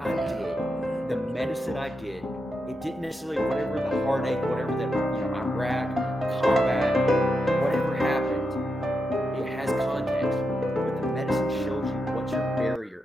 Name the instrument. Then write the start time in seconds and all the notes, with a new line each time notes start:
felt piano
0.05 C2 E4 C5
0.18 E5
0.44 D5
0.57 E3 A3 C4 C5
0.83 C5
1.11 B4
1.39 G4 C5
1.67 C2
2.23 G3 G#3 C4
2.51 D#5
2.81 G5
3.36 C2 E4 A4 C5
3.51 E5
3.67 G2
3.77 D5
3.91 C3 E4 A4 C5
4.18 G3
4.30 B4
4.43 E3 A4
4.68 C3 G4
4.92 C2 D#4 G4 C5
5.21 G2
5.45 C3
5.70 C4 G5
5.96 C3 F5
6.21 C4 D#5
6.43 C2 E4 A4 C5
6.56 E5
6.72 G2
6.81 D5
6.95 C3 C5
7.08 E4 G4 B4
7.22 G3
7.47 E3 C5
7.74 C3 B4
8.00 C2 D#4 G4 C5
8.28 G2
8.56 C3
8.81 C4 D5
9.10 C3 G4 G#4 D#5
9.39 C4
9.66 C2 E4 A4 C5
9.79 E5
9.93 G2
10.07 D5
10.21 C3 E4 A4 C5
10.49 G3
10.62 B4
10.76 E3 A4
11.03 C3 G4
11.28 C2 D#4 G4 C5
11.55 G2
11.83 C3
12.07 C4 G5
12.32 C3 D#5
12.57 C4 D#5